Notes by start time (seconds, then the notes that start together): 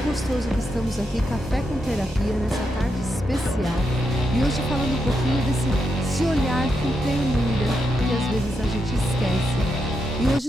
Already playing: B0
0.21 open hi-hat
0.53 F#1, kick, open hi-hat
0.87 open hi-hat
1.19 E1, kick, open hi-hat
1.51 D1, kick, open hi-hat
1.83 open hi-hat
2.16 B0, kick, open hi-hat
2.48 snare, open hi-hat
2.81 B1, kick, open hi-hat
3.13 B0, high tom
3.33 snare
3.46 A1, mid tom
3.65 snare
3.78 B0 B1, kick, open hi-hat
4.11 open hi-hat
4.42 D1 D2, kick, open hi-hat
4.76 open hi-hat
5.07 B0 B1, kick, snare, open hi-hat
5.40 open hi-hat
5.72 F#1 F#2, kick, open hi-hat
6.05 open hi-hat
6.36 E1 E2, kick, open hi-hat
6.69 D1 D2, kick, open hi-hat
7.02 open hi-hat
7.34 B0 B1, kick, open hi-hat
7.66 snare, open hi-hat
7.99 B1 B2, kick, open hi-hat
8.32 B0 B1, open hi-hat
8.64 A1 A2, kick, open hi-hat
8.96 B0 B1, kick, open hi-hat
9.28 open hi-hat
9.60 D1 D2, kick, open hi-hat
9.93 open hi-hat
10.24 B0 B1, kick, snare, open hi-hat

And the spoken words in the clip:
gostoso que estamos aqui, Café com Terapia, nessa tarde especial. E hoje falando um pouquinho desse se olhar com ternura, que às vezes a gente esquece. E hoje